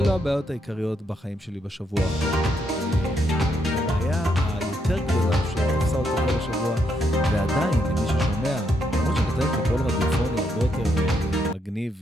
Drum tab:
CC |----------------|x---------------|----------------|----------------|
HH |----------------|x-o-x-o-x-o-x-o-|x-o-x-o-x-o-x-o-|x-o-x-o-x-o-x-o-|
SH |----------------|xxxxxxxxxxxxxxxx|xxxxxxxxxxxxxxxx|xxxxxxxxxxxxxxxx|
CP |----------------|----x-------x---|----x-------x---|----x-------x---|
SD |o---------------|----o-------o---|----o-------o---|----o-------o---|
BD |o---------------|o---o---o---o---|o---o---o---o---|o---o---o---o---|

CC |----------------|----------------|
HH |x-o-x-o-x-o-x-o-|x-o-x-o-x-o-x-o-|
SH |xxxxxxxxxxxxxxxx|xxxxxxxxxxxxxxxx|
CP |----x-------x---|----x-------x---|
SD |----o-------o---|----o-------o---|
BD |o---o---o---o---|o---o---o---o---|